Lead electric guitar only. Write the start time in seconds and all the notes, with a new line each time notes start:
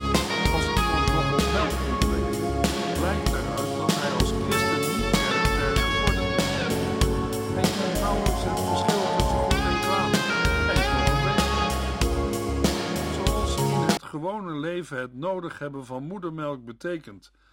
Already playing: G#4
0.15 C5
0.30 A#4
0.77 G#4
4.52 A4
5.15 C#5
5.31 A4
5.77 C#5
9.51 G#4
10.14 C5
10.30 A#4
10.77 G#4